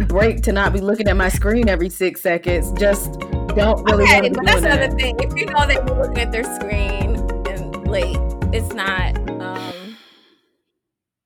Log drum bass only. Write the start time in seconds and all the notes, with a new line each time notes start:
Already playing: G#1
0.21 A#1
0.66 A#1
1.06 F#1
1.34 G#1
2.48 F#1
3.33 A#1
3.89 F2
4.46 G#1
4.74 A#1
5.19 A#1
5.59 F#1
5.87 G#1
6.72 F1
7.01 F#1
7.86 A#1
8.42 F2
8.99 G#1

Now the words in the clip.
break to not be looking at my screen every six seconds just don't really okay, want to be but that's doing another that thing. If you know they be looking at their screen and like it's not um